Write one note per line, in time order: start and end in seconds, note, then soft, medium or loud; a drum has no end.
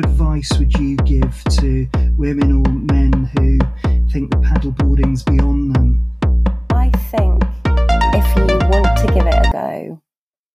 0.03 kick loud
0.51 kick loud
0.75 percussion blips medium
0.98 kick loud
1.22 percussion blips medium
1.46 kick loud
1.58 percussion blips medium
1.94 kick loud
2.41 kick loud
2.65 percussion blips medium
2.89 kick loud
3.13 percussion blips medium
3.37 kick loud
3.60 percussion blips medium
3.84 kick loud
4.32 kick loud
4.56 percussion blips medium
4.80 kick loud
5.03 percussion blips medium
5.27 kick loud
5.39 percussion blips medium
5.75 kick loud
6.22 kick loud
6.46 percussion blips medium
6.70 kick loud
6.94 percussion blips medium
7.18 kick loud
7.41 percussion blips medium
7.65 7.77 A#4 medium
7.65 kick loud
7.77 7.83 D5 medium
7.89 8.09 A1 medium
7.89 7.95 F5 loud
8.01 8.12 A#5 loud
8.13 8.22 A#5 medium
8.13 kick loud
8.25 8.34 D5 medium
8.37 8.56 A1 loud
8.37 8.42 A#4 medium
8.37 percussion blips medium
8.49 8.60 D5 loud
8.60 8.66 F5 medium
8.60 kick loud
8.72 8.82 A#5 loud
8.84 9.04 A1 medium
8.84 8.96 F5 loud
8.84 percussion blips medium
8.96 9.02 D5 medium
9.08 9.19 A#4 medium
9.08 kick loud
9.20 9.26 D5 medium
9.20 percussion blips medium
9.32 9.52 A1 medium
9.32 9.37 F5 medium
9.44 9.52 A#5 loud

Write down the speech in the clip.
advice would you give to women or men who think that paddleboarding's beyond them? I think if you want to give it a go,